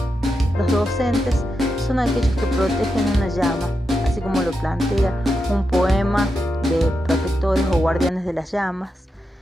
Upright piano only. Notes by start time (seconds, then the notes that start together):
Already playing: A#5 D6
0.22 G5 A#5
0.54 D#4 F4 A4 C5
0.85 D#4 F4 A4 C5
1.31 G2 F4 G4 A#4 D5
1.59 F4 G4 A#4 C5
2.05 F4 G4 A#4 D5
2.36 F4 G4 A#4 C5
2.68 F4 G4 A#4 F5
3.14 G2 F4 G4 A#4 D5
3.43 F4 G4 A#4 D5
3.88 F4 G4 A#4 F5
4.20 F4 G4 A#4 F5
4.53 G5 A#5
4.81 G5
4.98 A#2 F4 G#4 A#4 D5
5.26 F4 G#4 A#4 F5
5.72 F4 G#4 A#4 D5
5.90 A#2
6.03 F4 G#4 A#4 D5
6.35 F4 G#4 A#4 D5
6.81 D#3 D#4 G4 A#4 D5
7.09 D#4 G4 A#4 D#5
7.55 D#4 G4 A#4 D5
7.86 D#4 G4 A#4 D#5